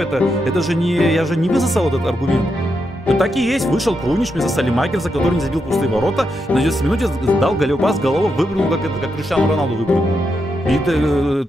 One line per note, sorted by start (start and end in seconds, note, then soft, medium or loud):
0.00 0.15 G1 medium
0.00 0.15 D4 medium
0.00 0.15 D#4 medium
0.00 0.15 C5 medium
0.19 0.93 G1 medium
0.19 0.28 D#3 medium
0.19 0.28 G3 medium
0.19 0.29 C4 medium
0.19 0.93 D4 medium
0.19 0.29 D4 medium
0.19 0.93 D#4 medium
0.19 0.29 G4 loud
0.19 0.93 C5 medium
0.96 1.19 G1 medium
0.96 1.06 D#3 medium
0.96 1.06 G3 medium
0.96 1.07 C4 medium
0.96 1.19 D4 medium
0.96 1.07 D4 loud
0.96 1.19 D#4 medium
0.96 1.07 G4 medium
0.96 1.19 C5 medium
1.48 2.24 F2 medium
1.48 1.58 F3 medium
1.48 1.58 A#3 medium
1.48 2.23 C4 medium
1.48 1.58 C4 medium
1.48 2.24 F4 medium
1.48 1.58 F4 loud
1.48 2.24 A#4 medium
2.27 2.50 C2 loud
2.27 2.37 F3 medium
2.27 2.37 G3 medium
2.27 2.49 C4 medium
2.27 2.37 C4 medium
2.27 2.50 F4 medium
2.27 2.37 G4 medium
2.27 2.50 A#4 medium
2.53 2.76 F2 loud
2.53 2.76 A3 medium
2.53 2.76 F4 medium
2.53 2.76 G4 medium
3.06 3.30 C2 medium
3.06 3.16 F3 medium
3.06 3.16 G3 medium
3.06 3.29 A3 medium
3.06 3.16 C4 medium
3.06 3.29 F4 medium
3.06 3.16 G4 loud
3.06 3.30 G4 medium
3.60 4.36 A#1 medium
3.60 3.69 D3 medium
3.60 3.69 A#3 medium
3.60 4.35 C4 medium
3.60 3.69 C4 medium
3.60 4.35 D4 medium
3.60 3.70 F4 medium
3.60 4.36 A#4 medium
4.38 5.14 F1 loud
4.38 4.48 D3 medium
4.38 4.48 A#3 medium
4.38 5.14 C4 medium
4.38 4.48 C4 loud
4.38 5.14 D4 medium
4.38 4.48 F4 loud
4.38 5.14 A#4 medium
5.18 5.40 A#1 medium
5.18 5.27 D3 medium
5.18 5.27 A#3 loud
5.18 5.40 C4 medium
5.18 5.28 C4 medium
5.18 5.40 D4 medium
5.18 5.28 F4 medium
5.18 5.40 A#4 medium
5.70 6.46 G1 medium
5.70 5.79 D3 medium
5.70 5.80 G3 medium
5.70 5.80 A#3 medium
5.70 6.46 D4 medium
5.70 5.80 D4 medium
5.70 6.46 G4 medium
5.70 5.80 G4 loud
5.70 6.46 A#4 medium
6.49 7.24 D2 medium
6.49 6.58 D3 medium
6.49 6.58 G3 medium
6.49 6.58 A#3 medium
6.49 7.24 D4 medium
6.49 6.59 D4 medium
6.49 7.24 G4 medium
6.49 6.59 G4 loud
6.49 7.24 A#4 medium
7.27 7.50 G1 loud
7.27 7.36 D3 medium
7.27 7.36 G3 medium
7.27 7.37 A#3 medium
7.27 7.37 D4 loud
7.27 7.50 D4 medium
7.27 7.37 G4 loud
7.27 7.50 G4 medium
7.27 7.50 A#4 medium
7.55 7.80 F1 medium
7.78 8.55 G1 loud
7.78 7.88 C3 medium
7.78 7.89 G3 medium
7.78 7.89 A#3 medium
7.78 8.54 C4 medium
7.78 7.89 D#4 medium
7.78 8.54 D#4 medium
7.78 7.89 G4 medium
7.78 8.54 A#4 medium
8.57 9.32 G1 loud
8.57 8.67 C3 medium
8.57 8.67 G3 medium
8.57 8.67 A#3 medium
8.57 9.31 C4 medium
8.57 9.31 D#4 medium
8.57 8.67 D#4 loud
8.57 8.68 G4 loud
8.57 9.31 A#4 medium
9.34 9.57 G1 loud
9.34 9.45 C3 medium
9.34 9.45 G3 loud
9.34 9.45 A#3 loud
9.34 9.57 C4 medium
9.34 9.57 D#4 medium
9.34 9.45 D#4 loud
9.34 9.45 G4 loud
9.34 9.57 A#4 medium
9.87 10.61 F2 loud
9.87 9.97 F3 medium
9.87 9.97 G3 loud
9.87 10.62 A3 medium
9.87 9.97 C4 medium
9.87 10.62 F4 medium
9.87 10.62 G4 medium
9.87 9.97 G4 medium
10.65 10.88 C2 medium
10.65 10.74 D3 medium
10.65 10.88 A3 medium
10.65 10.74 A3 medium
10.65 10.75 C4 loud
10.65 10.88 F4 medium
10.65 10.75 F#4 medium
10.65 10.88 G4 medium
10.91 11.14 D2 loud
10.91 11.15 C4 medium
10.91 11.15 D4 medium
10.91 11.15 F#4 medium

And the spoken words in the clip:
это? Это же не... Я же не высосал этот аргумент то так и есть. Вышел Крунич вместо Салимакерса, который не забил пустые ворота. И на 90 минуте дал голеопас голову, выпрыгнул, как, как Криштиану Роналду выпрыгнул. И э,